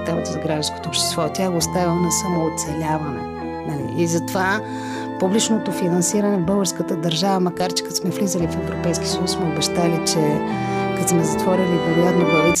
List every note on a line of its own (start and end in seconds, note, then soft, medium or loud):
0.00 1.57 F2 soft
0.00 0.36 A3 soft
0.00 0.16 F4 soft
0.00 0.51 D#5 medium
0.14 0.41 A3 soft
0.14 0.46 C4 soft
0.14 0.41 F4 soft
0.14 0.50 G4 medium
0.14 0.46 C5 soft
0.49 0.82 C4 soft
0.49 0.87 A4 soft
0.49 0.82 C5 soft
0.49 1.62 F5 medium
0.85 1.46 C3 soft
0.85 1.25 F4 soft
1.23 1.52 A3 soft
1.23 1.57 C4 soft
1.23 1.52 F4 soft
1.23 1.62 G4 soft
1.23 1.57 C5 soft
1.60 2.65 E2 soft
1.60 2.69 A4 medium
1.60 2.68 C6 medium
1.97 2.54 A3 soft
2.32 2.59 A3 soft
2.32 2.65 E4 soft
2.32 2.59 E4 soft
2.32 2.65 C5 soft
2.67 3.76 E2 soft
2.67 3.04 B4 soft
2.67 3.81 G#5 medium
3.04 3.64 B3 soft
3.04 3.42 G#4 soft
3.41 3.70 B3 soft
3.41 3.80 E4 soft
3.41 3.76 E4 soft
3.41 3.70 E4 soft
3.41 3.76 B4 soft
3.78 6.06 A2 soft
3.78 7.83 C4 soft
3.78 7.27 A5 medium
4.17 4.79 C4 soft
4.56 4.86 C4 soft
4.56 4.91 E4 soft
4.56 4.85 E4 soft
4.56 4.91 A4 soft
4.94 6.13 D4 soft
4.94 5.29 E4 soft
4.94 5.29 A4 soft
5.34 5.96 E3 soft
5.72 6.01 E4 soft
5.72 6.07 E4 soft
5.72 6.08 A4 soft
6.11 6.73 C4 soft
6.11 7.29 E4 soft
6.50 7.11 E3 soft
6.88 7.23 E4 soft
6.88 7.18 E4 soft
6.88 7.23 A4 soft
7.26 7.61 E4 soft
7.26 7.61 A4 soft
7.26 8.39 A4 soft
7.65 8.26 C4 soft
8.02 8.41 C3 soft
8.02 8.42 C4 soft
8.02 8.36 E4 soft
8.02 8.37 A4 soft
8.02 8.42 C5 medium
8.40 10.47 E2 soft
8.40 9.13 E3 medium
8.40 9.42 G3 soft
8.40 9.13 E4 medium
8.40 9.12 E5 medium
8.58 8.87 G4 soft
8.77 8.94 F#4 soft
8.94 9.22 G4 soft
9.11 9.49 F#3 medium
9.11 9.40 E4 soft
9.11 9.46 F#4 medium
9.11 9.47 F#5 medium
9.29 9.57 G4 soft
9.46 10.49 G3 medium
9.46 10.17 G3 medium
9.46 10.19 G4 medium
9.46 9.64 A4 soft
9.46 10.17 G5 medium
9.64 9.92 G4 soft
9.82 10.10 E4 soft
9.99 10.27 G4 soft
10.16 10.54 A3 medium
10.16 10.52 A4 medium
10.16 10.45 B4 soft
10.16 10.52 A5 medium
10.33 10.62 E4 soft
10.50 10.79 B2 soft
10.50 11.53 G3 medium
10.50 11.22 G3 medium
10.50 11.22 G4 medium
10.50 11.19 G5 medium
10.69 10.97 G4 soft
10.86 11.03 F#4 soft
11.04 11.31 G4 soft
11.20 11.58 A3 medium
11.20 11.49 E4 medium
11.20 11.56 A4 medium
11.20 11.55 A5 medium
11.37 11.65 G4 medium
11.54 12.55 G3 medium
11.54 12.24 B3 medium
11.54 11.72 A4 soft
11.54 12.23 B4 medium
11.54 12.21 B5 medium
11.73 12.00 G4 medium
11.90 12.16 E4 medium
12.06 12.33 G4 medium
12.22 12.55 D4 medium
12.22 12.50 B4 medium
12.22 12.55 D5 medium
12.22 12.55 D6 loud
12.40 12.55 E4 soft